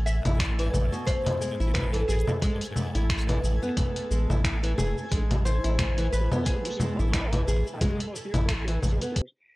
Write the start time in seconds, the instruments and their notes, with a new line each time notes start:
Already playing: sub bass A1, synth texture A3 G#5
0.06 oud E5, shaker
0.25 sub bass A1, nylon-string guitar E4, closed hi-hat, low conga, shaker
0.40 oud D5, finger snap, kick, closed hi-hat, shaker
0.59 nylon-string guitar E3, closed hi-hat, shaker
0.74 sub bass A1, low conga, shaker
0.92 nylon-string guitar B2, shaker
1.06 oud C5, kick, closed hi-hat, shaker
1.26 closed hi-hat, low conga, shaker
1.41 nylon-string guitar G#3, shaker
1.60 sub bass A1, nylon-string guitar E4, shaker
1.74 nylon-string guitar E4, oud B4, finger snap, kick, closed hi-hat, low conga, shaker
1.93 nylon-string guitar E3, oud A4, closed hi-hat, shaker
2.08 sub bass A1, oud G#4, nylon-string guitar G#4, shaker
2.27 low conga, shaker
2.42 nylon-string guitar G#3, kick, closed hi-hat, shaker
2.61 closed hi-hat, shaker
2.76 low conga, shaker
2.95 sub bass A1, nylon-string guitar E4, closed hi-hat, shaker
3.10 finger snap, kick, closed hi-hat, shaker
3.29 nylon-string guitar E3, closed hi-hat, low conga, shaker
3.43 sub bass A1, shaker
3.62 nylon-string guitar B3, shaker
3.77 kick, closed hi-hat, low conga, shaker
3.96 closed hi-hat, shaker
4.11 sub bass A1, nylon-string guitar G#3, shaker
4.30 sub bass A1, nylon-string guitar E4, low conga, shaker
4.44 nylon-string guitar E4, finger snap, kick, closed hi-hat, shaker
4.63 nylon-string guitar E3, closed hi-hat, shaker
4.78 sub bass E1, nylon-string guitar G#4, low conga, shaker
4.98 shaker
5.11 sub bass A1, nylon-string guitar G#3, kick, closed hi-hat, shaker
5.31 closed hi-hat, low conga, shaker
5.45 oud C5, shaker
5.64 sub bass A1, nylon-string guitar E4, closed hi-hat, shaker
5.79 finger snap, kick, closed hi-hat, low conga, shaker
5.98 nylon-string guitar E3, closed hi-hat, shaker
6.12 sub bass A1, oud B4, shaker
6.32 nylon-string guitar B3, low conga, shaker
6.46 oud G#4, kick, closed hi-hat, shaker
6.65 closed hi-hat, shaker
6.80 nylon-string guitar G#3, low conga, shaker
6.99 sub bass A1, nylon-string guitar E4, shaker
7.14 nylon-string guitar E4, finger snap, kick, closed hi-hat, shaker
7.33 nylon-string guitar E3, closed hi-hat, low conga, shaker
7.47 sub bass A1, nylon-string guitar G#4, shaker
7.67 shaker
7.81 nylon-string guitar G#3, kick, closed hi-hat, low conga, shaker
8.00 closed hi-hat, shaker
8.16 shaker
8.34 sub bass A1, nylon-string guitar E4, closed hi-hat, low conga, shaker
8.49 finger snap, kick, closed hi-hat, shaker
8.68 nylon-string guitar E3, closed hi-hat, shaker
8.82 sub bass A1, low conga, shaker
9.01 nylon-string guitar B3, closed hi-hat, shaker
9.16 kick, closed hi-hat, shaker